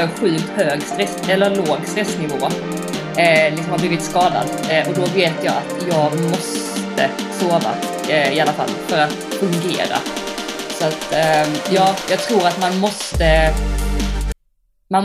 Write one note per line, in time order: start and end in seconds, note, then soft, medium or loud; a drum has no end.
0.00 0.14 G3 medium
0.00 0.14 A#3 medium
0.00 0.14 D4 medium
0.00 0.14 F4 medium
0.00 0.14 A4 medium
0.00 0.14 A#4 medium
0.00 0.14 F5 loud
0.15 0.45 G3 medium
0.15 0.46 G3 medium
0.15 0.46 A#3 medium
0.15 0.46 D4 medium
0.15 0.46 F4 medium
0.15 0.46 A4 medium
0.15 0.46 A#4 medium
0.15 0.46 F5 loud
0.15 closed hi-hat medium
0.38 snare soft
0.38 closed hi-hat medium
0.47 0.77 G3 medium
0.47 0.88 G3 medium
0.47 0.78 A#3 medium
0.47 0.88 D4 medium
0.47 0.78 D4 medium
0.47 0.78 F4 medium
0.47 0.88 A4 medium
0.47 0.78 A4 medium
0.47 0.88 A#4 medium
0.47 0.88 G5 medium
0.59 closed hi-hat medium
0.70 closed hi-hat medium
0.79 0.99 G3 medium
0.79 0.99 A#3 medium
0.79 0.99 D4 medium
0.79 0.99 F4 medium
0.79 1.00 A4 medium
0.79 snare soft
0.79 closed hi-hat medium
0.91 1.20 F3 medium
0.91 1.20 D#4 medium
0.91 1.20 G4 medium
0.91 1.20 A4 medium
0.91 1.20 D#5 loud
0.91 1.00 F5 medium
1.01 1.20 G3 medium
1.01 1.20 C4 medium
1.01 1.20 D#4 medium
1.01 1.21 F4 medium
1.01 1.21 A4 medium
1.01 1.08 C5 medium
1.01 closed hi-hat soft
1.07 closed hi-hat medium
1.13 1.19 C5 medium
1.13 closed hi-hat soft
1.18 closed hi-hat medium
1.22 1.52 F3 medium
1.22 1.52 G3 medium
1.22 1.52 C4 medium
1.22 1.52 D#4 medium
1.22 1.53 F4 medium
1.22 1.52 G4 medium
1.22 1.52 A4 medium
1.22 1.53 A4 loud
1.22 1.52 F5 medium
1.22 snare soft
1.22 closed hi-hat medium
1.44 1.57 D5 medium
1.44 closed hi-hat medium
1.54 1.84 F3 medium
1.54 1.84 G3 medium
1.54 1.84 C4 medium
1.54 1.84 D#4 medium
1.54 1.85 F4 medium
1.54 1.84 G4 medium
1.54 1.84 A4 medium
1.54 1.85 A4 medium
1.54 1.84 F5 loud
1.54 closed hi-hat medium
1.66 snare medium
1.66 closed hi-hat medium
1.86 2.16 F3 loud
1.86 2.16 G3 medium
1.86 2.16 C4 medium
1.86 2.16 D#4 medium
1.86 2.16 F4 medium
1.86 2.16 G4 medium
1.86 2.16 A4 medium
1.86 2.17 A4 medium
1.86 2.16 F5 loud
1.86 closed hi-hat medium
2.08 2.21 A4 medium
2.08 snare medium
2.08 closed hi-hat medium
2.18 2.59 F3 medium
2.18 2.48 G3 medium
2.18 2.48 C4 medium
2.18 2.48 D#4 medium
2.18 2.59 D#4 medium
2.18 2.48 F4 medium
2.18 2.59 G4 medium
2.18 2.59 A4 medium
2.18 2.49 A4 medium
2.18 2.59 G5 medium
2.29 2.43 A4 medium
2.29 closed hi-hat medium
2.40 closed hi-hat medium
2.49 2.69 G3 medium
2.49 2.69 C4 medium
2.49 2.69 D#4 medium
2.49 2.69 F4 medium
2.49 2.70 A4 medium
2.49 2.98 C5 medium
2.49 snare medium
2.49 closed hi-hat medium
2.61 2.91 F3 loud
2.61 2.91 D#4 medium
2.61 2.91 G4 medium
2.61 2.91 A4 medium
2.61 2.91 D#5 loud
2.71 2.90 G3 medium
2.71 2.90 C4 medium
2.71 2.91 D#4 medium
2.71 2.91 F4 medium
2.71 2.91 A4 medium
2.71 closed hi-hat soft
2.77 closed hi-hat medium
2.82 closed hi-hat soft
2.88 3.22 G3 medium
2.88 closed hi-hat medium
2.92 3.23 D#3 medium
2.92 3.22 D4 medium
2.92 3.22 D#4 medium
2.92 3.23 D#4 medium
2.92 3.23 F4 medium
2.92 3.23 G4 medium
2.92 3.23 A#4 loud
2.92 3.23 D5 medium
2.92 3.23 F5 medium
2.92 snare medium
2.92 closed hi-hat medium
3.15 closed hi-hat medium
3.24 3.54 D#3 medium
3.24 3.54 G3 medium
3.24 3.54 D4 medium
3.24 3.54 D#4 medium
3.24 3.55 F4 medium
3.24 3.54 G4 medium
3.24 3.55 A#4 medium
3.24 3.54 D5 medium
3.24 3.54 F5 loud
3.24 closed hi-hat medium
3.36 snare medium
3.36 closed hi-hat medium
3.56 3.86 D#3 loud
3.56 3.86 G3 medium
3.56 3.86 D4 medium
3.56 3.86 D#4 medium
3.56 3.87 F4 medium
3.56 3.86 G4 medium
3.56 3.87 A#4 medium
3.56 3.86 D5 medium
3.56 3.86 F5 loud
3.56 closed hi-hat medium
3.78 snare medium
3.78 closed hi-hat medium
3.88 4.29 D#3 medium
3.88 4.18 G3 medium
3.88 4.18 D4 medium
3.88 4.18 D#4 medium
3.88 4.29 D#4 medium
3.88 4.18 F4 medium
3.88 4.29 G4 medium
3.88 4.19 A#4 medium
3.88 4.29 D5 medium
3.88 4.29 G5 medium
4.00 closed hi-hat medium
4.10 closed hi-hat medium
4.20 4.39 G3 medium
4.20 4.39 D4 medium
4.20 4.39 D#4 medium
4.20 4.40 F4 medium
4.20 4.40 A#4 medium
4.20 snare medium
4.20 closed hi-hat medium
4.31 4.61 D#3 medium
4.31 4.61 D#4 medium
4.31 4.61 G4 medium
4.31 4.61 D5 medium
4.31 4.61 F5 loud
4.31 4.40 F5 medium
4.41 4.60 G3 medium
4.41 4.61 D4 medium
4.41 4.61 D#4 medium
4.41 4.61 F4 medium
4.41 4.61 A#4 medium
4.41 4.49 C5 medium
4.41 closed hi-hat soft
4.47 closed hi-hat medium
4.53 4.60 C5 medium
4.53 closed hi-hat soft
4.58 closed hi-hat medium
4.62 4.93 D3 medium
4.62 4.92 F#3 medium
4.62 4.92 C4 medium
4.62 4.93 D4 medium
4.62 4.93 D#4 medium
4.62 4.93 A#4 medium
4.62 4.93 A#4 loud
4.62 4.93 C5 medium
4.62 4.93 D#5 medium
4.62 4.93 F#5 medium
4.62 snare medium
4.62 closed hi-hat medium
4.84 4.98 D5 medium
4.84 closed hi-hat medium
4.94 5.25 D3 medium
4.94 5.24 F#3 medium
4.94 5.24 C4 medium
4.94 5.25 D4 medium
4.94 5.25 D#4 medium
4.94 5.25 A#4 medium
4.94 5.25 C5 medium
4.94 5.25 D#5 medium
4.94 5.25 F#5 loud
4.94 closed hi-hat medium
5.06 snare medium
5.06 closed hi-hat medium
5.26 5.57 D3 loud
5.26 5.56 F#3 medium
5.26 5.56 C4 medium
5.26 5.57 D4 medium
5.26 5.57 D#4 medium
5.26 5.57 A#4 medium
5.26 5.57 C5 medium
5.26 5.57 D#5 medium
5.26 5.57 F#5 loud
5.26 closed hi-hat medium
5.38 5.45 D5 medium
5.49 snare medium
5.49 closed hi-hat medium
5.58 5.99 D3 medium
5.58 5.78 F#3 medium
5.58 5.78 C4 medium
5.58 5.99 D4 medium
5.58 5.78 D4 medium
5.58 5.79 D#4 medium
5.58 5.99 A#4 medium
5.58 5.79 A#4 medium
5.58 5.99 C5 medium
5.58 5.99 D#5 medium
5.58 5.99 A5 medium
5.70 6.10 C5 medium
5.70 closed hi-hat medium
5.80 5.88 F#3 medium
5.80 5.88 C4 medium
5.80 5.89 D4 medium
5.80 5.89 D#4 medium
5.80 5.89 D5 medium
5.80 closed hi-hat medium
5.90 6.04 F#3 medium
5.90 6.04 C4 medium
5.90 6.04 D4 medium
5.90 6.05 D#4 medium
5.90 6.05 A#4 loud
5.90 snare medium
5.90 closed hi-hat medium
6.02 6.31 D3 loud
6.02 6.31 D4 medium
6.02 6.31 A#4 medium
6.02 6.31 C5 medium
6.02 6.31 D#5 medium
6.02 6.31 F#5 loud
6.12 6.19 A#4 medium
6.12 closed hi-hat soft
6.18 closed hi-hat medium
6.23 6.30 A#4 medium
6.23 closed hi-hat soft
6.28 closed hi-hat medium
6.33 6.63 G3 medium
6.33 6.63 A#3 medium
6.33 6.63 D4 medium
6.33 6.63 F4 medium
6.33 6.63 A4 medium
6.33 6.64 A4 loud
6.33 6.63 A#4 medium
6.33 6.63 F5 medium
6.33 snare medium
6.33 closed hi-hat medium
6.33 riser medium
6.55 snare medium
6.55 closed hi-hat medium
6.65 6.94 G3 medium
6.65 6.95 G3 medium
6.65 6.95 A#3 medium
6.65 6.95 D4 medium
6.65 6.95 F4 medium
6.65 6.95 A4 medium
6.65 6.95 A#4 medium
6.65 6.95 F5 loud
6.65 closed hi-hat medium
6.76 snare medium
6.76 closed hi-hat medium
6.96 7.26 G3 medium
6.96 7.27 G3 loud
6.96 7.26 A#3 medium
6.96 7.27 D4 medium
6.96 7.27 F4 medium
6.96 7.27 A4 medium
6.96 7.27 A#4 medium
6.96 7.27 F5 loud
6.96 snare medium
6.96 closed hi-hat medium
7.19 snare medium
7.19 closed hi-hat medium
7.28 7.58 G3 medium
7.28 7.69 G3 medium
7.28 7.59 A#3 medium
7.28 7.69 D4 medium
7.28 7.59 D4 medium
7.28 7.59 F4 medium
7.28 7.69 A4 medium
7.28 7.59 A4 medium
7.28 7.69 A#4 medium
7.28 7.69 G5 medium
7.40 snare medium
7.40 closed hi-hat medium
7.51 closed hi-hat medium
7.60 7.80 G3 medium
7.60 7.80 A#3 medium
7.60 7.80 D4 medium
7.60 7.80 F4 medium
7.60 7.81 A4 medium
7.60 snare medium
7.60 closed hi-hat medium
7.72 8.01 F3 loud
7.72 8.01 D#4 medium
7.72 8.01 G4 medium
7.72 8.01 A4 medium
7.72 8.01 D#5 loud
7.72 7.80 F5 medium
7.82 8.01 G3 medium
7.82 8.01 C4 medium
7.82 8.01 D#4 medium
7.82 8.02 F4 medium
7.82 8.02 A4 medium
7.82 7.90 C5 medium
7.82 snare medium
7.82 open hi-hat medium
7.88 closed hi-hat medium
7.93 8.00 C5 medium
7.93 closed hi-hat soft
7.99 closed hi-hat medium
8.03 8.33 F3 medium
8.03 8.33 G3 medium
8.03 8.33 C4 medium
8.03 8.33 D#4 medium
8.03 8.34 F4 medium
8.03 8.33 G4 medium
8.03 8.33 A4 medium
8.03 8.34 A4 loud
8.03 8.33 F5 medium
8.03 snare medium
8.03 closed hi-hat medium
8.25 8.38 D5 medium
8.25 snare medium
8.25 closed hi-hat medium
8.35 8.65 F3 medium
8.35 8.65 G3 medium
8.35 8.65 C4 medium
8.35 8.65 D#4 medium
8.35 8.65 F4 medium
8.35 8.65 G4 medium
8.35 8.65 A4 medium
8.35 8.66 A4 medium
8.35 8.65 F5 loud
8.35 closed hi-hat medium
8.46 snare medium
8.46 closed hi-hat medium
8.67 8.97 F3 loud
8.67 8.97 G3 medium
8.67 8.97 C4 medium
8.67 8.97 D#4 medium
8.67 8.97 F4 medium
8.67 8.97 G4 medium
8.67 8.97 A4 medium
8.67 8.98 A4 medium
8.67 8.97 F5 loud
8.67 snare medium
8.67 closed hi-hat medium
8.89 9.02 A4 medium
8.89 snare medium
8.89 closed hi-hat medium
8.99 9.40 F3 medium
8.99 9.28 G3 medium
8.99 9.29 C4 medium
8.99 9.29 D#4 medium
8.99 9.40 D#4 medium
8.99 9.29 F4 medium
8.99 9.40 G4 medium
8.99 9.40 A4 medium
8.99 9.29 A4 medium
8.99 9.40 G5 medium
9.10 9.24 A4 medium
9.10 snare medium
9.10 closed hi-hat medium
9.21 closed hi-hat medium
9.31 9.50 G3 medium
9.31 9.50 C4 medium
9.31 9.50 D#4 medium
9.31 9.51 F4 medium
9.31 9.51 A4 loud
9.31 9.78 C5 medium
9.31 snare medium
9.31 closed hi-hat medium
9.42 9.72 F3 loud
9.42 9.72 D#4 medium
9.42 9.72 G4 medium
9.42 9.72 A4 medium
9.42 9.72 D#5 loud
9.52 9.71 G3 medium
9.52 9.71 C4 medium
9.52 9.71 D#4 medium
9.52 9.72 F4 medium
9.52 9.72 A4 medium
9.52 snare medium
9.52 open hi-hat medium
9.58 closed hi-hat medium
9.63 closed hi-hat soft
9.69 closed hi-hat medium
9.73 10.03 D#3 medium
9.73 10.03 G3 medium
9.73 10.03 D4 medium
9.73 10.03 D#4 medium
9.73 10.04 F4 medium
9.73 10.03 G4 medium
9.73 10.04 A#4 loud
9.73 10.03 D5 medium
9.73 10.03 F5 medium
9.73 snare medium
9.73 closed hi-hat medium
9.85 snare medium
9.95 snare medium
9.95 closed hi-hat medium
10.05 10.35 D#3 medium
10.05 10.35 G3 medium
10.05 10.35 D4 medium
10.05 10.35 D#4 medium
10.05 10.35 F4 medium
10.05 10.35 G4 medium
10.05 10.36 A#4 loud
10.05 10.35 D5 medium
10.05 10.35 F5 loud
10.05 snare medium
10.05 closed hi-hat medium
10.17 snare medium
10.17 closed hi-hat medium
10.27 snare medium
10.37 10.67 D#3 loud
10.37 10.67 G3 medium
10.37 10.67 D4 medium
10.37 10.67 D#4 medium
10.37 10.67 F4 medium
10.37 10.67 G4 medium
10.37 10.68 A#4 loud
10.37 10.67 D5 medium
10.37 10.67 F5 loud
10.37 snare medium
10.37 closed hi-hat medium
10.48 snare medium
10.59 snare medium
10.59 closed hi-hat medium
10.68 11.10 D#3 medium
10.68 10.98 G3 medium
10.68 10.99 D4 medium
10.68 10.99 D#4 medium
10.68 11.10 D#4 medium
10.68 10.99 F4 medium
10.68 11.10 G4 medium
10.68 10.99 A#4 medium
10.68 11.10 D5 medium
10.68 11.10 G5 medium
10.68 snare medium
10.80 snare loud
10.80 closed hi-hat medium
10.91 snare medium
10.91 closed hi-hat medium
11.00 11.20 G3 medium
11.00 11.20 D4 medium
11.00 11.20 D#4 medium
11.00 11.21 F4 medium
11.00 11.21 A#4 loud
11.00 snare medium
11.00 closed hi-hat medium
11.12 11.42 D#3 loud
11.12 11.42 D#4 medium
11.12 11.42 G4 medium
11.12 11.42 D5 medium
11.12 11.21 F5 medium
11.12 11.42 F5 loud
11.12 snare medium
11.22 11.41 G3 medium
11.22 11.41 D4 medium
11.22 11.42 D#4 medium
11.22 11.42 F4 medium
11.22 11.42 A#4 medium
11.22 11.30 C5 medium
11.22 snare loud
11.22 open hi-hat loud
11.28 closed hi-hat medium
11.33 11.40 C5 medium
11.33 snare medium
11.33 closed hi-hat medium
11.39 closed hi-hat medium
11.43 11.74 D3 medium
11.43 11.73 F#3 medium
11.43 11.73 C4 medium
11.43 11.73 D4 medium
11.43 11.74 D4 medium
11.43 11.74 D#4 medium
11.43 11.74 A#4 medium
11.43 11.74 A#4 loud
11.43 11.74 C5 medium
11.43 11.74 D#5 medium
11.43 11.74 F#5 medium
11.43 snare loud
11.43 closed hi-hat medium
11.55 snare medium
11.65 11.79 D5 medium
11.65 snare loud
11.65 closed hi-hat medium
11.75 12.05 D3 medium
11.75 12.05 F#3 medium
11.75 12.05 C4 medium
11.75 12.05 D4 medium
11.75 12.06 D#4 medium
11.75 12.05 A#4 medium
11.75 12.06 A#4 loud
11.75 12.05 C5 medium
11.75 12.05 D#5 medium
11.75 12.05 F#5 loud
11.75 snare medium
11.75 closed hi-hat medium
11.87 snare loud
11.87 closed hi-hat medium
11.97 snare loud
12.07 12.37 D3 loud
12.07 12.37 F#3 medium
12.07 12.37 C4 medium
12.07 12.37 D4 medium
12.07 12.38 D#4 medium
12.07 12.37 A#4 medium
12.07 12.38 A#4 loud
12.07 12.37 C5 medium
12.07 12.37 D#5 medium
12.07 12.37 F#5 loud
12.07 snare loud
12.07 closed hi-hat medium
12.19 12.26 D5 medium
12.19 snare medium
12.29 12.36 D5 medium
12.29 snare loud
12.29 closed hi-hat medium
12.39 12.59 D3 medium
12.39 12.59 F#3 medium
12.39 12.59 C4 medium
12.39 12.59 D4 medium
12.39 12.59 D#4 medium
12.39 12.59 A#4 medium
12.39 12.60 A#4 medium
12.39 12.59 C5 medium
12.39 12.59 D#5 medium
12.39 12.59 A5 medium
12.39 snare medium
12.51 12.72 C5 medium
12.51 snare loud
12.51 closed hi-hat medium
12.60 12.72 D3 medium
12.60 12.69 F#3 medium
12.60 12.69 C4 medium
12.60 12.69 D4 medium
12.60 12.72 D4 medium
12.60 12.70 D#4 medium
12.60 12.72 A#4 medium
12.60 12.72 C5 medium
12.60 12.70 D5 loud
12.60 12.72 D#5 medium
12.60 12.72 A#5 loud
12.60 snare loud
12.60 closed hi-hat medium
12.72 snare medium
12.86 snare medium
13.00 snare loud
13.14 14.32 G1 medium
13.14 13.44 G3 medium
13.14 13.44 D4 medium
13.14 13.44 A4 medium
13.14 13.44 A#4 medium
13.14 13.44 F5 loud
13.14 kick loud
13.14 closed hi-hat medium
13.14 crash loud
13.36 closed hi-hat medium
13.46 13.76 G3 medium
13.46 13.76 D4 medium
13.46 13.76 A4 medium
13.46 13.76 A#4 medium
13.46 13.76 F5 loud
13.46 closed hi-hat medium
13.57 closed hi-hat medium
13.78 14.08 G3 loud
13.78 14.08 D4 medium
13.78 14.08 A4 medium
13.78 14.08 A#4 medium
13.78 14.08 F5 loud
13.78 open hi-hat medium
14.00 snare loud
14.00 closed hi-hat medium
14.10 14.32 G3 medium
14.10 14.32 D4 medium
14.10 14.32 A4 medium
14.10 14.32 A#4 medium
14.10 14.32 G5 medium
14.21 closed hi-hat medium